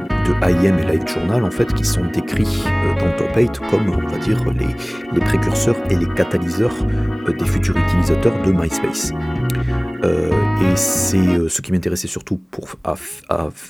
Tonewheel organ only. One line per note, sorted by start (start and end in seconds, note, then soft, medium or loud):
0.09 2.33 A#3 loud
0.09 2.33 B3 medium
0.09 2.33 D#4 medium
0.09 2.33 F#4 loud
2.32 2.62 A3 medium
2.32 2.62 C#4 medium
2.32 2.62 E4 medium
2.32 2.63 G#4 loud
2.63 3.53 E3 medium
2.63 3.53 A3 medium
2.63 3.53 C#4 medium
2.63 3.54 G#4 loud
3.60 3.90 A3 medium
3.60 3.90 C#4 medium
3.60 3.90 E4 medium
3.60 3.90 G#4 loud
3.91 4.51 A#3 medium
3.91 4.51 C#4 loud
3.91 4.51 F4 medium
3.91 4.52 F#4 loud
4.57 4.86 A#3 medium
4.57 4.86 C#4 medium
4.57 4.87 F4 medium
4.57 4.87 F#4 medium
4.87 5.17 A#3 medium
4.87 5.18 C#4 medium
4.87 5.18 F4 medium
4.87 5.18 F#4 medium
5.20 7.43 A#3 medium
5.20 7.43 B3 medium
5.20 7.44 D#4 medium
5.20 7.44 F#4 loud
7.42 7.72 A3 medium
7.42 7.73 C#4 medium
7.42 7.73 E4 medium
7.42 7.73 G#4 loud
7.73 8.64 E3 medium
7.73 8.63 A3 medium
7.73 8.64 C#4 medium
7.73 8.64 G#4 loud
8.70 9.00 A3 medium
8.70 9.00 C#4 medium
8.70 9.01 E4 medium
8.70 9.01 G#4 loud
9.01 9.62 A#3 medium
9.01 9.62 C#4 loud
9.01 9.62 F4 medium
9.01 9.62 F#4 loud
9.67 9.96 A#3 medium
9.67 9.97 C#4 medium
9.67 9.97 F4 medium
9.67 9.97 F#4 medium
9.97 10.28 A#3 medium
9.97 10.28 C#4 medium
9.97 10.28 F4 medium
9.97 10.28 F#4 medium
10.30 11.39 A#3 loud
10.30 11.39 B3 medium
10.30 11.39 D#4 medium
10.30 11.39 F#4 loud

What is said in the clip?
de IM et Live Journal, en fait, qui sont décrits euh, dans Top 8 comme, on va dire, les, les précurseurs et les catalyseurs euh, des futurs utilisateurs de MySpace. et c'est ce qui m'intéressait surtout pour,